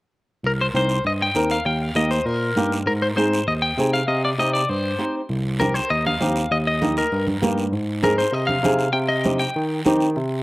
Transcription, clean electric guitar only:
0.47 A#4
0.61 C5
0.76 C5
1.07 D#5
1.22 G5
1.51 F5
1.66 G5
1.82 F5
1.96 D#5
2.11 C5
2.26 A#4
2.87 A#4
3.02 C5
3.17 C5
3.48 D#5
3.62 G5
3.93 F5
4.08 D#5
4.25 D5
4.39 D#5
4.53 D5
4.69 C5
5.60 A#4
5.74 C5
5.90 D#5
6.07 F5
6.52 D#5
6.67 D#5
6.98 A#4
8.04 A#4
8.18 C5
8.33 D#5
8.47 F5
8.93 G5
9.09 D#5
9.40 G5

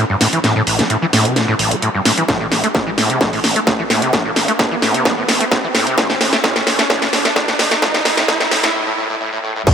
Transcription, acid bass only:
0.10 G2
0.21 A2
0.33 E3
0.44 A2
0.56 A2
0.67 A1
0.79 A3
0.90 A2
1.02 E3
1.13 A2
1.25 C3
1.36 A2
1.48 A2
1.59 A1
1.71 A3
1.82 A2
1.95 G2
2.05 A2
2.18 E3
2.28 A2
2.41 A2
2.51 A1
2.64 A3
2.75 A2
2.87 E3
2.98 A2
3.10 C3
3.21 A2
3.33 A2
3.44 A1
3.56 A3
3.67 A2
3.79 E3
3.90 A2
4.02 C3
4.13 A2
4.25 A2
4.36 A1
4.48 A3
4.59 A2
4.71 E3
4.82 A2
4.94 C3
5.06 A2
5.18 A2
5.29 A1
5.41 A3
5.52 A2
5.64 E3
5.75 A2
5.87 C3
5.98 A2
6.10 A2
6.21 A1
6.33 A3
6.44 A2
6.56 A2
6.67 A1
6.79 A3
6.90 A2
7.02 A2
7.13 A1
7.25 A3
7.36 A2
7.48 A2
7.59 A1
7.71 A3
7.82 A2
7.94 A2
8.05 A2
8.17 A2
8.28 A2
8.40 A2
8.51 A2
8.64 A2
8.75 A2
8.87 A2
8.98 A2
9.10 A2
9.21 A2
9.33 A2
9.44 A2
9.56 A2
9.67 A2

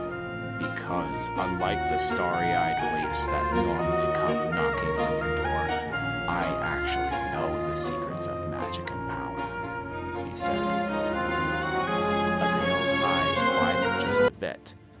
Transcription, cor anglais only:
Already playing: D#5
0.11 F5
0.63 F5
0.87 A#4
1.59 F#5
2.10 F5
2.33 F#5
2.79 G#5
3.04 A#4
3.28 C5
3.52 A#4
3.79 D#5
4.52 F5
4.74 C#5
4.97 D#5
5.22 F5
5.45 G#5
5.68 F#5
5.92 F5
6.41 D#5
6.63 F5
6.87 F#5
7.11 G#5
7.35 D#5
7.84 C#5
8.10 D#5
8.59 C5
8.86 A#4
10.40 F4
10.91 D#4
11.14 F4
11.62 F#4
11.87 G#4
12.39 G#4
12.64 C#5
13.36 C5
13.84 A#4
14.07 B4

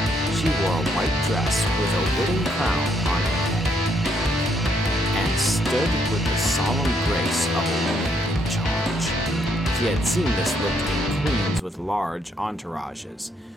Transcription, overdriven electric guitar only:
0.06 D3 A3 D4
0.26 A2 E3
0.46 E3 B3 E4
0.66 A2 E3
0.86 A2 E3 A3
1.06 D3 A3 D4
1.26 A2 E3
1.46 A2 E3 A3
1.67 A2 E3 A3
2.06 C3 G3 C4
2.26 A2 E3
2.46 E3 B3 E4
2.66 D3 A3 D4
2.86 A2 E3
3.06 A2 E3 A3
3.26 D3 A3 D4
3.45 A2 E3
3.65 E3 B3 E4
3.85 A2 E3
4.05 A2 E3 A3
4.25 D3 A3 D4
4.46 A2 E3
4.65 A2 E3 A3
4.85 A2 E3 A3
5.25 C3 G3 C4
5.46 A2 E3
5.66 E3 B3 E4
5.86 D3 A3 D4
6.06 A2 E3
6.25 A2 E3 A3
6.45 D3 A3 D4
6.65 A2 E3
6.85 E3 B3 E4
7.05 E3 B3 E4
8.05 A2 E3 A3
8.25 A2 E3
8.45 A2 E3
8.65 A2 E3 A3
8.87 A2 E3
9.06 A2 E3 A3
9.26 A2 E3
9.46 A2 E3
9.65 A2 E3 A3
9.86 A2 E3
10.06 A2 E3
10.26 A2 E3 A3
10.46 D3 A3 D4
10.66 D3 A3 D4
10.86 G2 D3 G3
11.06 G2 D3
11.26 A2 E3 A3
11.46 A2 E3

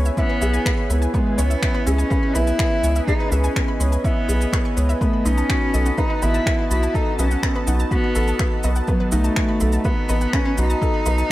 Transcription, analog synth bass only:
Already playing: C#2
0.42 B1
0.90 C#2
1.38 C#2
1.87 C#2
2.35 B1
2.83 C#2
3.31 C#2
3.80 C#2
4.29 B1
4.77 C#2
5.26 B1
5.74 B1
6.23 A1
6.71 B1
7.19 B1
7.67 B1
8.16 A1
8.64 B1
9.13 B1
9.62 B1
10.10 A1
10.58 B1
11.06 B1

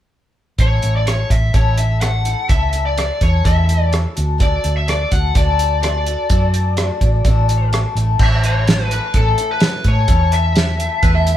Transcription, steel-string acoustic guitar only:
0.58 A2 E3 A3 C#4 E4 A4
1.05 A3 C#4 E4 A4
1.53 A2 E3 A3 C#4 E4 A4
2.02 A3 C#4 E4 A4
2.24 A3 C#4 E4 A4
2.48 A2 E3 A3 C#4 E4 A4
2.96 A3 C#4 E4 A4
3.21 A3 C#4 E4 A4
3.44 A2 E3 A3 C#4 E4 A4
3.91 A3 C#4 E4 A4
4.15 D4 F#4 A4
4.38 D3 A3 D4 F#4 A4
4.87 A3 D4 F#4 A4
5.10 D4 F#4 A4
5.34 D3 A3 D4 F#4 A4
5.81 A3 D4 F#4 A4
6.05 D4 F#4 A4
6.30 D3 A3 D4 F#4 A4
6.77 A3 D4 F#4 A4
7.01 D4 F#4 A4
7.25 D3 A3 D4 F#4 A4
7.72 A3 D4 F#4 A4
7.97 A3 C#4 E4 A4
8.20 A2 E3 A3 C#4 E4 A4
8.67 A3 C#4 E4 A4
8.91 A3 C#4 E4 A4
9.15 A2 E3 A3 C#4 E4 A4
9.62 A3 C#4 E4 A4
9.85 A3 C#4 E4 A4
10.09 A2 E3 A3 C#4 E4 A4
10.56 A3 C#4 E4 A4
10.79 A3 C#4 E4 A4
11.03 A2 E3 A3 C#4 E4 A4

